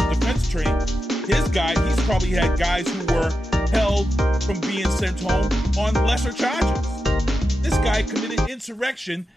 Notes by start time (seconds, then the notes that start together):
Already playing: A#3 D4 F4 G4
0.00 A#1 D#4 G4 A#4 D5 A#5
0.13 closed hi-hat, shaker
0.21 snare, shaker
0.35 D#1, kick, closed hi-hat, shaker
0.44 open hi-hat, shaker
0.58 shaker
0.65 D#4 G4 A#4 D5 G5, kick, closed hi-hat, shaker
0.80 shaker
0.87 open hi-hat, shaker
1.02 shaker
1.10 snare, shaker
1.24 cross-stick, shaker
1.32 D#1 D#4 G4 A#4 D5 G5, open hi-hat, shaker
1.46 kick, closed hi-hat, shaker
1.53 closed hi-hat, shaker
1.68 open hi-hat, shaker
1.75 A#1 D#4 G4 A#4 D5 G5, kick, open hi-hat, shaker
1.90 closed hi-hat, shaker
1.98 snare, shaker
2.12 D#1, kick, closed hi-hat, shaker
2.20 open hi-hat, shaker
2.34 shaker
2.42 D#4 G4 A#4 D5 G5, kick, closed hi-hat, shaker
2.56 shaker
2.64 open hi-hat, shaker
2.78 shaker
2.86 snare, shaker
3.00 cross-stick, shaker
3.08 D#1 D#4 G4 A#4 D5 G5, open hi-hat, shaker
3.22 kick, closed hi-hat, shaker
3.29 closed hi-hat, shaker
3.44 shaker
3.52 A#1 D#4 G4 A#4 D5 A#5, kick, open hi-hat, shaker
3.66 closed hi-hat, shaker
3.74 snare, shaker
3.88 C2, kick, closed hi-hat, shaker
3.96 A#3 D#4, open hi-hat, shaker
4.11 shaker
4.19 D#4 G4 A#4 C5 G5, kick, closed hi-hat, shaker
4.33 shaker
4.41 open hi-hat, shaker
4.55 shaker
4.63 snare, shaker
4.77 cross-stick, shaker
4.85 C2 D#4 G4 A#4 C5 G5, open hi-hat, shaker
4.99 kick, closed hi-hat, shaker
5.06 closed hi-hat, shaker
5.21 open hi-hat, shaker
5.29 G1 D#4 G4 A#4 C5 G5, kick, open hi-hat, shaker
5.43 closed hi-hat, shaker
5.51 snare, shaker
5.65 C2, kick, closed hi-hat, shaker
5.73 open hi-hat, shaker
5.87 shaker
5.95 D#4 G4 A#4 C5 G5, kick, closed hi-hat, shaker
6.10 shaker
6.17 open hi-hat, shaker
6.31 shaker
6.39 snare, shaker
6.53 cross-stick, shaker
6.61 C2 D#4 G4 A#4 C5 G5, open hi-hat, shaker
6.75 kick, closed hi-hat, shaker
6.83 closed hi-hat, shaker
6.97 shaker
7.05 G1 D#4 G4 A#4 C5 A#5, kick, open hi-hat, shaker
7.19 closed hi-hat, shaker
7.27 snare, shaker
7.41 C2, kick, closed hi-hat, shaker
7.50 open hi-hat, shaker
7.63 shaker
7.72 G#1 C4 D#4 G4 G#4 C5 G5, kick, closed hi-hat, shaker
7.86 shaker
7.94 open hi-hat, shaker
8.07 shaker
8.16 snare, shaker
8.30 cross-stick, shaker
8.38 G#1 D#4 G4 G#4 C5 G5, open hi-hat, shaker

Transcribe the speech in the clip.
a defense attorney, his guy, he's probably had guys who were held from being sent home on lesser charges. This guy committed insurrection